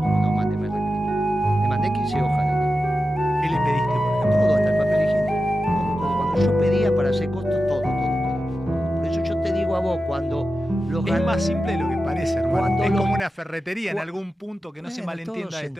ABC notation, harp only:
X:1
M:3/4
L:1/8
Q:1/4=83
K:F#phr
V:1 name="Harp"
^G,,, F ^G F ^G,, ^A, | D,, F G F B,,, [c^d] | ^G,,, ^G ^A G =F,,, [=c=f] | G,,, F G F =C,, [Be] |
E,, E F E B,, G, | E,, E F E B,, G, |]